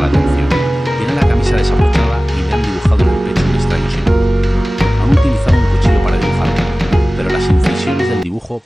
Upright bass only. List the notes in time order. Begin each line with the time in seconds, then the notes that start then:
Already playing: C#2
0.50 F1
1.22 F#1
1.93 C#2
2.65 A#1
3.36 F1
4.07 F#1
4.65 muted upright bass stroke
4.79 G#1
5.49 F#1
6.22 F1
6.93 F#1
7.64 F#2